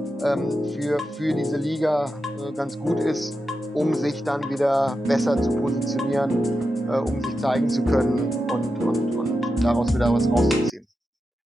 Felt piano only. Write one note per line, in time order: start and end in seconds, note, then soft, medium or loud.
0.35 0.65 F3 medium
0.35 0.65 A#3 medium
0.35 0.66 D#4 medium
0.35 0.66 G#4 medium
1.29 1.47 F3 medium
1.29 1.47 A#3 medium
1.29 1.47 D#4 medium
1.29 1.48 G#4 medium
2.85 3.15 F3 medium
2.85 3.15 A#3 medium
2.85 3.15 D#4 medium
2.85 3.16 G#4 medium
3.79 3.97 F3 medium
3.79 3.97 A#3 medium
3.79 3.97 D#4 medium
3.79 3.98 G#4 medium
5.36 5.65 F3 medium
5.36 5.65 A#3 medium
5.36 5.66 D#4 medium
5.36 5.66 G#4 medium
6.30 6.47 F3 medium
6.30 6.47 A#3 medium
6.30 6.47 D#4 medium
6.30 6.48 G#4 medium
7.86 8.15 F3 medium
7.86 8.15 A#3 medium
7.86 8.16 D#4 medium
7.86 8.16 G#4 medium
8.79 8.97 F3 medium
8.79 8.97 A#3 medium
8.79 8.97 D#4 medium
8.79 8.98 G#4 medium
10.35 10.65 F3 medium
10.35 10.65 A#3 medium
10.35 10.66 D#4 medium
10.35 10.66 G#4 medium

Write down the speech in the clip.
ähm, für, für diese Liga äh, ganz gut ist, um sich dann wieder besser zu positionieren, äh, um sich zeigen zu können und, und, und daraus wieder was rauszuziehen.